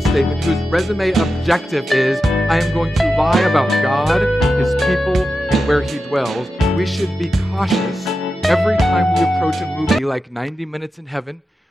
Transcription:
0.00 2.19 F#3 medium
0.00 2.20 D4 medium
0.00 2.20 E4 medium
0.00 2.20 G#4 medium
0.05 1.10 E1 medium
0.05 0.27 E3 medium
0.05 0.27 G#3 medium
0.05 0.27 D4 medium
0.05 0.27 F#4 medium
0.05 kick medium
0.05 snare soft
0.05 closed hi-hat medium
0.42 0.64 G#3 soft
0.42 0.64 D4 soft
0.42 0.63 F#4 soft
0.42 closed hi-hat medium
0.78 closed hi-hat medium
1.14 1.47 E1 medium
1.14 1.37 G#3 soft
1.14 1.37 D4 soft
1.14 1.36 F#4 soft
1.14 snare medium
1.14 closed hi-hat medium
1.51 closed hi-hat medium
1.87 closed hi-hat medium
1.92 2.95 D5 medium
2.23 2.92 G#1 medium
2.23 4.40 D#3 medium
2.23 4.40 F#3 medium
2.23 2.45 G#3 medium
2.23 4.40 B3 medium
2.23 2.45 D#4 medium
2.23 2.45 F#4 medium
2.23 4.40 G#4 medium
2.23 2.46 B4 medium
2.23 kick medium
2.23 closed hi-hat medium
2.60 closed hi-hat medium
2.96 3.30 G#1 medium
2.96 kick medium
2.96 closed hi-hat medium
3.00 3.33 E5 medium
3.32 4.01 G#2 medium
3.32 3.55 D#4 soft
3.32 3.55 F#4 soft
3.32 3.54 B4 soft
3.32 snare medium
3.32 closed hi-hat medium
3.37 3.70 D5 medium
3.68 3.90 G#3 soft
3.68 3.90 D#4 soft
3.68 3.91 F#4 soft
3.68 3.91 B4 medium
3.68 closed hi-hat soft
3.72 4.06 D5 medium
4.04 4.38 G#1 medium
4.04 closed hi-hat medium
4.10 4.78 B4 medium
4.40 5.47 C#2 medium
4.40 4.63 C#3 medium
4.40 6.58 F3 medium
4.40 4.63 B3 medium
4.40 6.58 B3 medium
4.40 6.58 C#4 medium
4.40 4.63 F4 medium
4.40 6.58 A4 medium
4.40 4.64 A4 medium
4.40 kick medium
4.40 closed hi-hat medium
4.77 5.00 B3 soft
4.77 5.00 F4 soft
4.77 4.99 A4 soft
4.77 closed hi-hat medium
4.82 6.95 C#5 medium
5.15 kick medium
5.15 closed hi-hat soft
5.49 5.84 C#2 medium
5.49 5.73 B3 soft
5.49 5.72 F4 soft
5.49 5.72 A4 soft
5.49 closed hi-hat medium
5.53 snare medium
5.88 closed hi-hat medium
6.25 snare soft
6.25 closed hi-hat soft
6.59 7.30 F#2 medium
6.59 9.98 C#3 medium
6.59 6.81 F#3 medium
6.59 9.98 F#3 medium
6.59 6.82 C#4 medium
6.59 6.82 E4 medium
6.59 9.98 E4 medium
6.59 9.98 A4 medium
6.59 6.82 A4 medium
6.59 kick medium
6.59 closed hi-hat medium
6.97 closed hi-hat soft
7.33 7.67 F#2 medium
7.33 kick medium
7.33 closed hi-hat soft
7.69 8.39 F#3 medium
7.69 7.92 C#4 soft
7.69 7.92 E4 soft
7.69 7.91 A4 soft
7.69 snare medium
7.69 closed hi-hat medium
8.05 8.28 F#3 soft
8.05 8.28 C#4 medium
8.05 8.28 E4 medium
8.05 8.29 A4 medium
8.05 closed hi-hat soft
8.43 8.77 F#2 medium
8.43 8.79 E5 medium
8.43 closed hi-hat medium
8.78 9.85 F#2 medium
8.78 9.01 F#3 medium
8.78 9.01 C#4 medium
8.78 9.01 E4 medium
8.78 9.01 A4 medium
8.78 9.87 F#5 medium
8.78 kick medium
8.78 snare soft
8.78 closed hi-hat medium
9.14 9.38 C#4 soft
9.14 9.37 E4 soft
9.14 9.37 A4 soft
9.14 closed hi-hat medium
9.52 closed hi-hat soft
9.87 9.98 F#2 medium
9.87 9.98 C#4 soft
9.87 9.98 E4 soft
9.87 9.98 A4 soft
9.87 9.98 E5 medium
9.87 snare medium
9.87 closed hi-hat medium

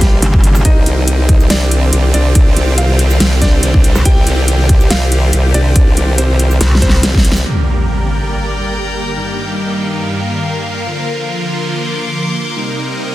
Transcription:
0.00 0.21 A#1 loud
0.00 0.61 A#2 medium
0.00 0.61 D3 medium
0.00 7.42 G3 medium
0.00 0.57 G3 medium
0.00 0.61 D4 medium
0.00 0.62 F4 medium
0.00 0.57 G4 medium
0.00 0.65 D5 medium
0.00 1.41 F5 medium
0.00 1.41 C6 medium
0.00 kick medium
0.00 snare soft
0.00 closed hi-hat medium
0.22 0.63 G1 loud
0.22 closed hi-hat medium
0.34 kick loud
0.44 closed hi-hat medium
0.55 shaker medium
0.65 0.85 C2 loud
0.65 7.42 D#3 medium
0.65 8.14 C4 medium
0.65 4.02 C4 medium
0.65 1.42 D#4 medium
0.65 7.42 G4 medium
0.65 1.42 D#5 loud
0.65 kick loud
0.65 closed hi-hat medium
0.86 1.49 C2 loud
0.86 closed hi-hat medium
1.08 7.46 C5 medium
1.08 closed hi-hat medium
1.16 9.84 G4 medium
1.29 kick loud
1.29 closed hi-hat medium
1.40 shaker soft
1.50 1.91 C2 loud
1.50 2.06 D4 medium
1.50 2.06 D5 medium
1.50 snare loud
1.50 closed hi-hat medium
1.71 closed hi-hat soft
1.93 2.12 C2 loud
1.93 closed hi-hat medium
2.14 2.34 C2 loud
2.14 2.70 D4 medium
2.14 2.70 D5 loud
2.14 closed hi-hat soft
2.35 2.55 C2 loud
2.35 kick loud
2.35 closed hi-hat medium
2.57 3.19 C2 loud
2.57 closed hi-hat soft
2.78 3.34 F4 medium
2.78 3.34 F5 loud
2.78 closed hi-hat medium
2.99 closed hi-hat medium
3.10 shaker medium
3.20 3.61 C2 loud
3.20 snare loud
3.20 closed hi-hat medium
3.42 3.97 D4 medium
3.42 3.97 D5 loud
3.42 kick medium
3.42 snare soft
3.42 closed hi-hat soft
3.63 3.94 C2 loud
3.63 closed hi-hat medium
3.74 kick loud
3.84 closed hi-hat medium
3.95 4.04 C2 loud
3.95 shaker medium
4.05 4.25 C2 loud
4.05 7.43 F4 medium
4.05 4.83 G4 medium
4.05 4.83 G5 loud
4.05 kick loud
4.05 closed hi-hat medium
4.27 4.89 C2 loud
4.27 closed hi-hat medium
4.48 closed hi-hat medium
4.69 kick loud
4.69 closed hi-hat medium
4.80 shaker medium
4.90 5.31 C2 loud
4.90 5.46 F4 medium
4.90 5.46 F5 loud
4.90 snare loud
4.90 closed hi-hat medium
5.12 closed hi-hat soft
5.33 5.53 C2 loud
5.33 closed hi-hat medium
5.54 5.74 C2 loud
5.54 6.10 D4 medium
5.54 6.10 D5 loud
5.54 closed hi-hat medium
5.76 5.95 C2 loud
5.76 kick loud
5.76 closed hi-hat medium
5.97 6.59 C2 loud
5.97 closed hi-hat medium
6.18 6.74 C4 medium
6.18 6.74 C5 loud
6.18 closed hi-hat medium
6.39 closed hi-hat medium
6.51 shaker medium
6.61 7.02 C2 loud
6.61 snare medium
6.61 closed hi-hat medium
6.75 snare medium
6.82 7.38 C4 medium
6.82 7.38 C5 loud
6.82 kick medium
6.82 closed hi-hat medium
6.89 snare medium
7.03 7.44 C2 loud
7.03 snare medium
7.03 closed hi-hat medium
7.15 kick loud
7.15 snare loud
7.25 closed hi-hat medium
7.32 snare loud
7.36 shaker medium
7.46 9.14 D3 medium
7.46 10.83 G3 medium
7.46 12.52 A#3 medium
7.46 10.83 G4 medium
7.46 9.14 A#4 medium
7.46 impact medium
7.80 11.43 G5 medium
7.87 9.84 D5 medium
8.23 9.84 A#5 medium
9.16 10.85 G2 medium
9.16 10.85 D#3 medium
9.16 10.86 G3 medium
9.16 13.14 A#4 medium
9.26 10.86 D#4 medium
9.26 13.14 A#4 medium
9.32 13.14 F5 medium
10.86 12.55 D3 medium
10.86 12.55 F3 medium
10.86 12.55 F4 medium
11.29 13.14 C6 medium
11.63 13.14 D6 medium
12.56 13.14 C3 medium
12.56 13.14 G3 medium
12.56 13.14 A#3 medium
12.56 13.14 C4 medium
12.56 13.14 D#4 medium
12.72 13.14 D#5 medium
12.82 13.14 G4 medium

